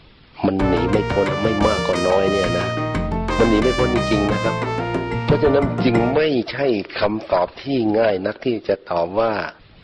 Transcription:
0.59 upright bass A#1, grand piano D3 D4 D5, trumpet A4, high bongo, high conga, high timbale
0.77 grand piano A#3 A#4 A#5, high conga, high timbale
0.88 trumpet C5
0.93 trumpet A#4, high bongo, high conga, high timbale, claves
1.10 upright bass F2, grand piano D3 D4 D5, high bongo, high timbale
1.26 trumpet D5, high bongo, high conga, low conga, high timbale, claves
1.43 grand piano F3 F4 F5, high bongo, high conga, low conga
1.60 upright bass D#2, grand piano D4 D5 D6, trumpet D5, high bongo, low bongo, high conga, high timbale, low timbale
1.76 grand piano A#3 A#4 A#5, high bongo, high conga
1.93 trumpet D#5, high bongo, high conga, high timbale, claves
2.10 grand piano G3 G4 G5, trumpet D#5, high conga, high timbale
2.27 high bongo, high conga
2.42 upright bass A#1, grand piano A#3 A#4 A#5, high bongo, high conga, high timbale, claves
2.61 high bongo, high conga, high timbale
2.77 grand piano D#3 D#4 D#5, high bongo, high conga
2.94 upright bass F1, high bongo, low bongo, high conga, high timbale, claves
3.11 grand piano A3 A4 A5, high bongo, high conga
3.28 grand piano D#3 D#4 D#5, trumpet C5, high bongo, high conga, high timbale
3.45 grand piano C4 C5 C6, high conga, high timbale
3.62 trumpet D5, high bongo, high conga, high timbale, claves
3.78 upright bass C2, grand piano D#3 D#4 D#5, high bongo, high timbale
3.96 trumpet D#5, high bongo, high conga, low conga, high timbale, claves
4.11 grand piano A3 A4 A5, high bongo, high conga, low conga
4.28 upright bass A#1, grand piano D#4 D#5 D#6, trumpet C5, high bongo, low bongo, high conga, high timbale, low timbale
4.45 grand piano A3 A4 A5, high bongo, high conga
4.62 trumpet A4, high bongo, high conga, high timbale, claves
4.78 grand piano F3 F4 F5, trumpet A#4, high conga, high timbale
4.94 high bongo, high conga, high timbale
5.10 upright bass A#2, grand piano A#3 A#4 A5, high bongo, high conga, claves
5.28 high bongo, high conga, low timbale
5.44 upright bass A2, grand piano D3 D4 D5, high bongo, high conga
5.62 upright bass A#2, high bongo, low bongo, high conga, claves
5.78 grand piano F3 F4 F5, high bongo, high conga, low timbale
5.94 upright bass A#1, grand piano A#3 F4 A4 A#4 D5 F5, trumpet A#4, low bongo, low conga, low timbale, claves

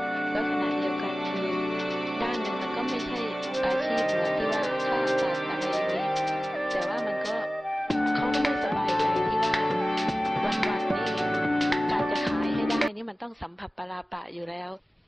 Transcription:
Already playing: string section C3 F#3 A3 D4 F#4, synth texture D4 D6, bansuri F#5
0.16 shaker
0.27 shaker
0.43 shaker
0.70 shaker
0.82 shaker
0.98 shaker
1.25 shaker
1.36 shaker
1.52 shaker
1.79 shaker
1.90 shaker
2.06 shaker
2.33 shaker
2.45 shaker
2.61 shaker
2.88 shaker
2.99 shaker
3.16 shaker
3.43 shaker
3.53 string section D#3 G3 C4 G4, bansuri C5, shaker
3.70 shaker
3.80 bansuri D#5
3.97 shaker
4.09 shaker
4.25 shaker
4.36 bansuri D#5
4.40 bansuri D5
4.52 shaker
4.63 bansuri C5, shaker
4.80 shaker
5.07 shaker
5.18 shaker
5.34 shaker
5.62 shaker
5.72 bansuri D#5, shaker
5.89 shaker
6.00 bansuri G5
6.16 shaker
6.27 shaker
6.43 shaker
6.55 bansuri D5
6.70 shaker
6.82 bansuri D#5, shaker
6.98 shaker
7.25 shaker
7.63 bansuri G5
7.90 upright bass D2, string section C3 F#3 A3 D4 A4, handpan D4, bansuri G5, kick, open hi-hat, shaker
7.95 bansuri F#5
8.06 cajon slap, shaker
8.18 cajon bass
8.34 open hi-hat, shaker
8.44 handpan D5, bansuri F#5, finger snap, open hi-hat, shaker
8.61 shaker
8.72 upright bass A1, bansuri A5, kick, cajon slap
8.88 handpan C5, open hi-hat, shaker
8.99 handpan A4, open hi-hat, shaker
9.16 handpan F#4, shaker
9.26 handpan A4, kick, cajon slap
9.43 open hi-hat, shaker
9.54 finger snap, open hi-hat, shaker
9.70 handpan F#3, cajon bass, cajon slap, shaker
9.81 bansuri G5
9.97 open hi-hat, shaker
10.08 upright bass D2, kick, open hi-hat, shaker
10.25 cajon slap, shaker
10.36 cajon bass
10.52 open hi-hat, shaker
10.63 handpan F#4, finger snap, open hi-hat, shaker
10.79 shaker
10.90 upright bass A1, handpan D5, bansuri F#5, kick, cajon slap
11.06 open hi-hat, shaker
11.17 bansuri F#5, open hi-hat, shaker
11.34 cajon slap, shaker
11.45 handpan D4, kick
11.61 cajon slap, open hi-hat, shaker
11.72 handpan F#4, bansuri A5, finger snap, open hi-hat, shaker
11.88 handpan F#4, kick, shaker
11.99 handpan D5, kick, cajon bass
12.16 open hi-hat, shaker
12.26 upright bass D2, handpan D4, string section D#4 G4, kick, open hi-hat, shaker
12.42 cajon slap, shaker
12.54 cajon bass
12.70 open hi-hat, shaker
12.81 handpan D5, finger snap, open hi-hat, shaker

